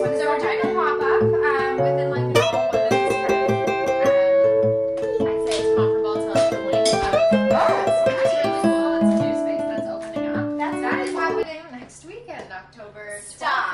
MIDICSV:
0, 0, Header, 1, 2, 480
1, 0, Start_track
1, 0, Tempo, 571429
1, 50, Time_signature, 4, 2, 24, 8
1, 9600, End_track
2, 0, Start_track
2, 0, Title_t, "Steel-string acoustic guitar"
2, 0, Program_c, 0, 25
2, 0, Note_on_c, 0, 74, 102
2, 42, Note_on_c, 0, 50, 66
2, 48, Note_on_c, 0, 69, 47
2, 359, Note_off_c, 0, 69, 0
2, 362, Note_on_c, 0, 69, 52
2, 493, Note_off_c, 0, 50, 0
2, 532, Note_on_c, 0, 62, 63
2, 536, Note_off_c, 0, 74, 0
2, 536, Note_on_c, 0, 66, 50
2, 844, Note_off_c, 0, 69, 0
2, 847, Note_on_c, 0, 69, 44
2, 979, Note_off_c, 0, 62, 0
2, 1013, Note_on_c, 0, 45, 65
2, 1325, Note_off_c, 0, 66, 0
2, 1335, Note_on_c, 0, 66, 52
2, 1459, Note_off_c, 0, 45, 0
2, 1495, Note_on_c, 0, 49, 65
2, 1808, Note_off_c, 0, 49, 0
2, 1811, Note_on_c, 0, 47, 58
2, 1956, Note_off_c, 0, 66, 0
2, 1967, Note_off_c, 0, 47, 0
2, 1970, Note_on_c, 0, 45, 72
2, 1973, Note_on_c, 0, 72, 85
2, 1978, Note_on_c, 0, 76, 112
2, 2021, Note_off_c, 0, 72, 0
2, 2118, Note_off_c, 0, 76, 0
2, 2122, Note_on_c, 0, 72, 84
2, 2132, Note_on_c, 0, 76, 89
2, 2227, Note_off_c, 0, 72, 0
2, 2285, Note_off_c, 0, 69, 0
2, 2288, Note_off_c, 0, 76, 0
2, 2289, Note_on_c, 0, 69, 48
2, 2292, Note_on_c, 0, 72, 80
2, 2301, Note_on_c, 0, 76, 82
2, 2367, Note_off_c, 0, 72, 0
2, 2418, Note_off_c, 0, 45, 0
2, 2439, Note_off_c, 0, 69, 0
2, 2442, Note_on_c, 0, 67, 95
2, 2445, Note_off_c, 0, 76, 0
2, 2446, Note_on_c, 0, 61, 62
2, 2449, Note_on_c, 0, 72, 105
2, 2594, Note_off_c, 0, 67, 0
2, 2595, Note_off_c, 0, 72, 0
2, 2604, Note_on_c, 0, 67, 75
2, 2606, Note_on_c, 0, 72, 93
2, 2751, Note_off_c, 0, 67, 0
2, 2755, Note_off_c, 0, 72, 0
2, 2761, Note_on_c, 0, 67, 87
2, 2765, Note_on_c, 0, 72, 100
2, 2770, Note_on_c, 0, 64, 50
2, 2896, Note_off_c, 0, 61, 0
2, 2916, Note_off_c, 0, 67, 0
2, 2921, Note_off_c, 0, 72, 0
2, 2923, Note_on_c, 0, 45, 61
2, 2927, Note_on_c, 0, 67, 78
2, 2931, Note_on_c, 0, 72, 86
2, 3071, Note_off_c, 0, 67, 0
2, 3076, Note_off_c, 0, 72, 0
2, 3081, Note_on_c, 0, 67, 77
2, 3086, Note_on_c, 0, 72, 88
2, 3235, Note_off_c, 0, 67, 0
2, 3245, Note_off_c, 0, 72, 0
2, 3245, Note_on_c, 0, 67, 77
2, 3255, Note_on_c, 0, 72, 96
2, 3374, Note_off_c, 0, 45, 0
2, 3396, Note_on_c, 0, 61, 62
2, 3403, Note_off_c, 0, 72, 0
2, 3406, Note_on_c, 0, 73, 105
2, 3408, Note_off_c, 0, 67, 0
2, 3728, Note_on_c, 0, 69, 45
2, 3850, Note_off_c, 0, 61, 0
2, 3872, Note_off_c, 0, 69, 0
2, 3887, Note_on_c, 0, 45, 70
2, 4217, Note_on_c, 0, 69, 48
2, 4335, Note_off_c, 0, 45, 0
2, 4366, Note_on_c, 0, 61, 62
2, 4368, Note_off_c, 0, 73, 0
2, 4371, Note_off_c, 0, 64, 0
2, 4375, Note_on_c, 0, 64, 49
2, 4683, Note_off_c, 0, 69, 0
2, 4693, Note_on_c, 0, 69, 47
2, 4815, Note_off_c, 0, 61, 0
2, 4846, Note_on_c, 0, 45, 65
2, 5158, Note_off_c, 0, 64, 0
2, 5168, Note_on_c, 0, 64, 49
2, 5295, Note_off_c, 0, 45, 0
2, 5331, Note_on_c, 0, 61, 61
2, 5338, Note_on_c, 0, 76, 100
2, 5471, Note_off_c, 0, 76, 0
2, 5474, Note_on_c, 0, 72, 85
2, 5637, Note_off_c, 0, 69, 0
2, 5642, Note_off_c, 0, 72, 0
2, 5647, Note_on_c, 0, 69, 45
2, 5652, Note_on_c, 0, 76, 93
2, 5778, Note_off_c, 0, 61, 0
2, 5790, Note_off_c, 0, 69, 0
2, 5791, Note_off_c, 0, 64, 0
2, 5811, Note_off_c, 0, 76, 0
2, 5814, Note_on_c, 0, 52, 67
2, 5820, Note_on_c, 0, 67, 90
2, 5973, Note_off_c, 0, 67, 0
2, 5988, Note_on_c, 0, 76, 95
2, 6139, Note_off_c, 0, 76, 0
2, 6139, Note_on_c, 0, 56, 51
2, 6152, Note_on_c, 0, 72, 97
2, 6259, Note_off_c, 0, 52, 0
2, 6287, Note_off_c, 0, 56, 0
2, 6297, Note_on_c, 0, 56, 62
2, 6301, Note_off_c, 0, 72, 0
2, 6304, Note_on_c, 0, 76, 107
2, 6455, Note_on_c, 0, 67, 88
2, 6457, Note_off_c, 0, 76, 0
2, 6610, Note_on_c, 0, 76, 106
2, 6612, Note_off_c, 0, 67, 0
2, 6740, Note_off_c, 0, 56, 0
2, 6770, Note_off_c, 0, 76, 0
2, 6771, Note_on_c, 0, 72, 92
2, 6777, Note_on_c, 0, 52, 62
2, 6928, Note_on_c, 0, 76, 95
2, 6930, Note_off_c, 0, 72, 0
2, 7089, Note_off_c, 0, 76, 0
2, 7090, Note_on_c, 0, 67, 95
2, 7105, Note_on_c, 0, 64, 51
2, 7221, Note_off_c, 0, 52, 0
2, 7245, Note_off_c, 0, 64, 0
2, 7250, Note_off_c, 0, 67, 0
2, 7251, Note_on_c, 0, 56, 61
2, 7255, Note_on_c, 0, 64, 102
2, 7558, Note_off_c, 0, 56, 0
2, 7568, Note_on_c, 0, 56, 48
2, 7711, Note_off_c, 0, 56, 0
2, 7726, Note_on_c, 0, 50, 77
2, 7733, Note_on_c, 0, 62, 46
2, 8043, Note_off_c, 0, 62, 0
2, 8053, Note_on_c, 0, 62, 50
2, 8176, Note_off_c, 0, 50, 0
2, 8202, Note_off_c, 0, 62, 0
2, 8212, Note_on_c, 0, 62, 68
2, 8523, Note_off_c, 0, 62, 0
2, 8533, Note_on_c, 0, 62, 51
2, 8690, Note_on_c, 0, 45, 62
2, 8693, Note_off_c, 0, 64, 0
2, 9007, Note_on_c, 0, 66, 52
2, 9138, Note_off_c, 0, 45, 0
2, 9160, Note_off_c, 0, 62, 0
2, 9170, Note_on_c, 0, 62, 62
2, 9487, Note_on_c, 0, 69, 48
2, 9600, Note_off_c, 0, 62, 0
2, 9600, Note_off_c, 0, 66, 0
2, 9600, Note_off_c, 0, 69, 0
2, 9600, End_track
0, 0, End_of_file